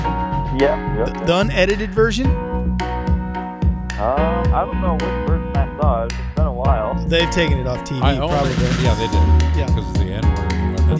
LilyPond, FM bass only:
\new Staff \with { instrumentName = "FM bass" } { \clef bass \time 4/4 \key dis \minor \tempo 4 = 109 ais,,8 fis,,16 fis,,8. fis,,8 r8 fis,,4 fis,,8~ | fis,,8 b,,16 b,,8. b,,8 r8 b,,4 b,,8~ | b,,8 b,,16 b,,8. b,,8 r8 b,,4 b,,8~ | b,,8 ais,,16 ais,,8. ais,,8 r8 ais,,4 ais,,8 |
r8 dis,16 dis,8. ais,,4 dis,4 dis,16 dis16 | }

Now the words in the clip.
Yep. Yep. The, yep. the unedited version. Um, I don't know which version I saw. It's been a while. They've taken it off TV, I only- probably. Yeah, they did it- Yeah. because of the N word and whatnot.